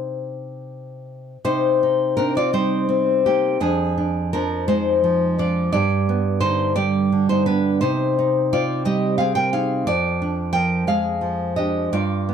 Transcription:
Already playing: C3 D#4 G4 C5
1.45 C3 D#4 C5
1.83 D#4
2.17 C4 D4 A#4
2.37 F4 D5
2.53 G3 D#4 C5
2.89 C4
3.26 A#3 D#4 G4
3.60 F2 D4 G#4
3.98 D4
4.33 F3 D4 A#4
4.68 G#3 D#4 C5
5.04 F3
5.39 D4 F4 D5
5.73 G2 G4 D5
6.09 B3
6.41 D3 D#4 C5
6.76 G3 G4 D5
7.12 D3
7.29 D#4 C5
7.46 B3 D4 B4
7.81 C3 D#4 C5
8.19 D#4
8.53 C4 F4 D5
8.85 G3 G4 D#5
9.18 C4 G#4 F5
9.35 A#4 G5
9.53 D#4 G#4 F5
9.87 F2 F4 D5
10.22 D4
10.53 F3 A#4 G5
10.87 G#3 G#4 F5
11.21 F3
11.56 D4 G4 D#5
11.93 G2 F4 D5
12.29 B3

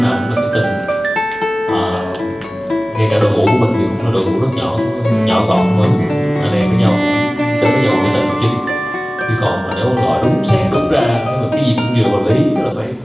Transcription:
Already playing: B3 D4 G4 B4 D5 E6
0.11 G4 F#6
0.37 D5
0.53 G6
0.63 G4
0.88 D5
1.05 A6
1.16 A4
1.41 A4
1.68 E4
1.93 C#4
2.19 E4
2.44 C#5
2.70 E4
2.95 B4
3.10 C#5
3.21 C#4
3.47 A4
3.74 E4
4.00 C#4
4.26 E4
4.52 C#5
4.77 E4
5.05 A3 C#5
5.30 A4
5.47 F#3
5.57 A4
5.83 F#4
5.98 E3
6.08 D3 D4
6.35 F#4
6.49 F#3
6.61 D5
6.86 D4 F#4
7.13 D5
7.39 D4
7.65 A4
7.89 F#4 C6
8.17 D4
8.30 D6
8.43 F#4
8.67 D5 A6
8.94 F#4
9.19 D5 G6
9.45 A#4
9.71 A#4
9.97 G4
10.23 D#4
10.48 G4
10.74 D#5
11.00 F4
11.14 G4
11.26 D#5
11.52 D#4
11.78 A#4
12.04 G4
12.30 D#4
12.56 G4

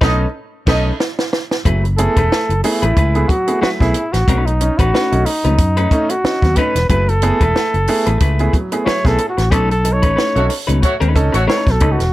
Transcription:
0.01 B1 A3 C#4 D#4 A4 B4 D#5, kick, snare
0.67 B1 A3 C#4 D#4 A4 B4 D#5, kick, snare, crash
1.00 snare
1.19 snare
1.33 snare
1.51 snare
1.65 F#1 F#3 A3 E4 G#4 B4, kick, closed hi-hat
1.84 muted clean electric guitar stroke, closed hi-hat
1.98 A3 B3 E4 G#4 A4, muted clean electric guitar stroke, closed hi-hat
2.17 E1 A3 E4 G#4 B4, kick, closed hi-hat
2.32 A3 E4 G#4 B4, snare
2.49 F#1, closed hi-hat
2.63 A3 B3 E4 G#4, muted clean electric guitar stroke, open hi-hat
2.82 A1 A3 E4 G#4 B4, closed hi-hat
2.97 C#2 A3 E4 G#4 B4, kick, closed hi-hat
3.15 A3 B3 E4 G#4, closed hi-hat
3.28 F#3 F#4, muted clean electric guitar stroke, kick, closed hi-hat
3.47 A3 B3 E4 G#4, muted clean electric guitar stroke, closed hi-hat
3.61 F#3 A3 E4 F#4 G#4 B4, muted fingered electric bass stroke, snare
3.79 B1 A3 B3 E4 G#4, kick, snare, closed hi-hat
3.94 E4 G#4, muted clean electric guitar stroke, closed hi-hat
4.12 A1 F#4, muted clean electric guitar stroke, snare, closed hi-hat
4.28 B1 B2 F#3 A3 C#4 D#4 B4, kick, closed hi-hat
4.46 D#4, muted clean electric guitar stroke, closed hi-hat
4.61 C#4 D#4, muted clean electric guitar stroke, closed hi-hat
4.78 A1 A3 C#4 D#4 F#4 B4, kick, closed hi-hat
4.93 A3 C#4 D#4 B4, snare
5.12 B1 A3 C#4 D#4, closed hi-hat
5.25 D#4, muted clean electric guitar stroke, open hi-hat
5.44 C#2 B2 F#3 A3 C#4 D#4 B4, closed hi-hat
5.58 F#2, muted clean electric guitar stroke, kick, closed hi-hat
5.77 A3 C#4 D#4 B4, closed hi-hat
5.91 A3 C#4 D#4, muted clean electric guitar stroke, kick, closed hi-hat
6.09 F#4, muted clean electric guitar stroke, closed hi-hat
6.24 C#4 D#4, muted fingered electric bass stroke, snare
6.42 D#2 B2 F#3, muted clean electric guitar stroke, kick, snare, closed hi-hat
6.56 A3 C#4 D#4 B4, kick, closed hi-hat
6.75 E1, muted clean electric guitar stroke, snare, closed hi-hat
6.89 F#1 F#3 A3 E4 G#4 B4, kick, closed hi-hat
7.08 A4, muted clean electric guitar stroke, closed hi-hat
7.22 A3 B3 E4 G#4, muted clean electric guitar stroke, closed hi-hat
7.41 E1 A3 E4 G#4 B4, kick, closed hi-hat
7.56 A3 E4 G#4 B4, snare
7.74 F#1, closed hi-hat
7.87 A3 B3 E4 G#4, muted clean electric guitar stroke, open hi-hat
8.06 A1 A3 E4 G#4 B4, closed hi-hat
8.20 C#2 A3 E4 G#4 B4, kick, closed hi-hat
8.39 A3 B3 E4 G#4, closed hi-hat
8.53 F#3, muted clean electric guitar stroke, kick, closed hi-hat
8.72 A3 B3 E4 G#4, muted clean electric guitar stroke, closed hi-hat
8.86 F#3 A3 E4 G#4 B4 C#5, muted fingered electric bass stroke, snare
9.05 B1 A3 B3 E4 G#4 A4, kick, snare, closed hi-hat
9.18 E4 G#4, muted clean electric guitar stroke, closed hi-hat
9.29 F#4
9.37 A1, muted clean electric guitar stroke, snare, closed hi-hat
9.51 B1 B2 F#3 A3 C#4 D#4 A4 B4, kick, closed hi-hat
9.70 A4, muted clean electric guitar stroke, closed hi-hat
9.84 D#4 A4, muted clean electric guitar stroke, closed hi-hat
9.93 C#5
10.02 A1 A3 C#4 D#4 B4, kick, closed hi-hat
10.16 A3 C#4 D#4 B4, snare
10.35 B1 A3 C#4 D#4 F#4 A4 C#5, closed hi-hat
10.49 muted clean electric guitar stroke, open hi-hat
10.67 C#2 B2 F#3 A3 C#4 D#4 B4, closed hi-hat
10.82 A3 F#4 C#5, muted clean electric guitar stroke, kick, closed hi-hat
11.00 D#2 A3 C#4 D#4 B4, closed hi-hat
11.15 C#2 C#4 D#4 A4, muted clean electric guitar stroke, kick, closed hi-hat
11.32 A1 A3 F#4 C#5, muted clean electric guitar stroke, closed hi-hat
11.47 A3 C#4 D#4 A4 B4 C#5, snare
11.66 B1 B2 F#3, muted clean electric guitar stroke, kick, snare, closed hi-hat
11.71 A4
11.80 C#2 A3 C#4 D#4 A4 B4, kick, closed hi-hat
11.92 F#4
11.99 E1, muted clean electric guitar stroke, snare, closed hi-hat

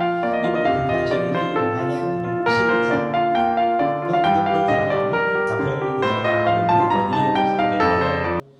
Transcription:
Already playing: F3
0.00 F4 F5
0.23 A#3 D5
0.33 D#5
0.44 F4 F5
0.55 D#5
0.65 C3 F5
0.89 F4 D#5
1.11 F3 D5
1.35 F4 C5
1.56 C4 A4
1.79 F4
2.02 F3
2.24 F4
2.46 A#2 A#4
2.69 F4 C5
2.91 D3 D5
3.14 F4 F5
3.35 A#3 G5
3.57 F4 F5
3.79 D3 D5
4.02 F4
4.13 F5
4.24 G2 G5
4.46 G4 F5
4.68 D3 D#5
4.90 G4 D5
5.13 G3 A#4
5.35 G4
5.59 D3
5.81 G4
6.02 A2 C5
6.24 F4 D#5
6.47 F3 F5
6.69 F4 A5
6.80 C6
6.90 G2 A#5
7.13 D#4 A5
7.35 G3 G5
7.59 D#4 F5
7.80 F2 A4
8.01 D4 C5
8.24 F3 D5

